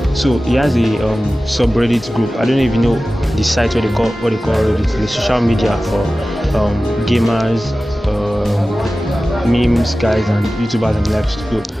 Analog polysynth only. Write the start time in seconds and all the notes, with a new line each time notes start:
Already playing: C4 D#4 F4 G#4
0.44 C4 D#4 F4 G#4
2.03 C4 D#4 F4 G#4
2.65 C4 D#4 F4 A#4
2.83 C#4 F4 F#4 A#4
3.63 C#4 F4 F#4 A#4
5.46 C4 D#4 F#4 A#4
6.04 C4 D#4 F4 G#4
6.83 C4 D#4 F4 G#4
8.65 C4 D#4 F4 G#4
9.24 C#4 F4 F#4 A#4
10.03 C#4 F4 F#4 A#4